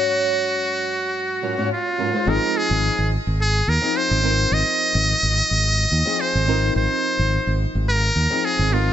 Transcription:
0.00 1.41 G#2 medium
0.00 1.41 F#3 medium
0.00 1.41 C#4 medium
0.00 1.71 F#4 loud
0.00 1.55 C#5 medium
0.00 1.55 F5 medium
1.42 1.54 G#2 medium
1.42 1.54 F#3 medium
1.42 1.54 C#4 medium
1.42 1.54 F4 medium
1.42 1.55 A#4 medium
1.57 1.69 G#2 medium
1.57 1.69 F#3 medium
1.57 1.69 C#4 medium
1.57 1.69 F4 medium
1.57 1.69 C#5 medium
1.72 2.31 F4 medium
1.98 2.10 G#2 medium
1.98 2.10 F#3 medium
1.98 2.10 C#4 medium
1.98 2.11 F4 medium
1.98 2.11 A#4 medium
2.13 2.54 G#3 medium
2.13 2.26 D#4 medium
2.13 2.27 F4 medium
2.13 2.28 C5 medium
2.25 2.37 G#1 loud
2.25 3.10 F3 loud
2.25 3.11 C4 medium
2.25 3.11 D#4 loud
2.25 3.12 G#4 loud
2.25 2.59 A#4 loud
2.57 3.12 G#4 loud
2.70 2.88 G#1 loud
2.98 3.16 G#1 medium
3.27 3.60 G#1 medium
3.41 3.71 G#4 loud
3.67 3.77 D#2 medium
3.67 3.98 A#4 loud
3.81 4.20 F3 medium
3.81 4.20 C4 medium
3.81 4.20 D#4 medium
3.81 4.20 G#4 medium
3.97 4.55 C5 loud
4.11 4.44 G#1 medium
4.21 6.02 F3 medium
4.21 6.03 C4 medium
4.21 6.03 D#4 medium
4.21 6.04 A#4 medium
4.51 4.61 G#1 loud
4.51 6.22 D#5 loud
4.95 5.12 G#1 loud
5.23 5.40 G#1 medium
5.51 5.85 G#1 medium
5.91 6.01 D#2 medium
6.05 6.44 F3 medium
6.05 6.44 C4 medium
6.05 6.44 D#4 medium
6.05 6.45 G#4 medium
6.21 6.76 C5 loud
6.35 6.69 G#1 medium
6.46 8.26 F3 medium
6.46 8.27 C4 medium
6.46 8.27 D#4 medium
6.46 8.28 A#4 medium
6.75 6.86 G#1 loud
6.75 7.57 C5 loud
7.19 7.37 G#1 loud
7.47 7.64 G#1 medium
7.75 8.09 G#1 medium
7.89 8.47 A#4 loud
8.15 8.26 D#2 medium
8.30 8.68 F3 medium
8.30 8.68 C4 medium
8.30 8.69 D#4 medium
8.30 8.69 G#4 loud
8.45 8.74 G#4 loud
8.59 8.93 G#1 medium
8.70 8.93 F3 medium
8.70 8.93 C4 medium
8.70 8.93 D#4 medium
8.70 8.93 F4 loud
8.70 8.93 A#4 medium

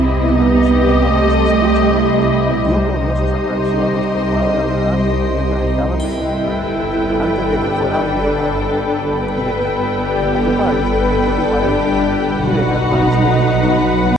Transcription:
0.00 2.71 C2 medium
0.00 2.74 C2 medium
0.00 0.30 C4 medium
0.00 0.31 E4 soft
0.00 2.71 G4 medium
0.00 2.73 G4 soft
0.00 2.71 D#5 medium
0.00 2.74 D#5 soft
0.00 2.74 C6 soft
0.30 1.12 B3 medium
0.30 0.72 D#4 soft
0.73 1.13 G4 soft
1.12 2.75 A3 medium
1.12 1.54 A4 soft
1.54 1.94 G4 soft
1.94 2.75 E4 soft
2.74 5.75 C2 soft
2.74 5.95 C2 medium
2.74 5.14 G3 soft
2.74 5.59 D#4 soft
2.74 5.95 G4 soft
2.74 5.75 G4 soft
2.74 5.75 C5 soft
2.74 5.75 D#5 soft
2.74 5.95 D#5 soft
2.74 5.95 C6 soft
5.59 5.97 D#4 soft
5.98 9.22 G1 medium
5.98 9.20 G1 soft
5.98 7.61 E4 soft
5.98 9.22 A4 soft
5.98 9.20 A4 soft
5.98 9.20 B4 soft
5.98 9.23 D5 soft
5.98 9.19 G5 soft
5.98 9.23 B5 soft
5.98 triangle soft
7.62 9.24 D4 soft
7.62 7.99 G4 soft
8.01 9.23 A4 soft
9.23 12.43 G1 medium
9.23 12.44 G1 soft
9.23 10.82 B3 medium
9.23 12.44 A4 soft
9.23 10.04 B4 soft
9.23 12.44 B4 soft
9.23 12.44 D5 soft
9.23 12.44 G5 soft
9.23 12.44 B5 soft
10.04 10.86 G4 soft
10.85 11.65 B3 medium
10.85 11.25 B4 soft
11.25 11.66 A4 medium
11.66 12.07 D4 medium
11.66 12.47 G4 soft
12.47 14.16 B1 medium
12.47 14.06 D#4 medium
12.47 13.27 F#4 medium
12.47 14.16 B4 medium
12.47 14.16 B4 soft
12.47 14.16 F#5 soft
12.47 14.16 B5 soft
13.29 14.08 F#4 medium
14.10 14.16 B3 medium
14.10 14.16 D#4 soft

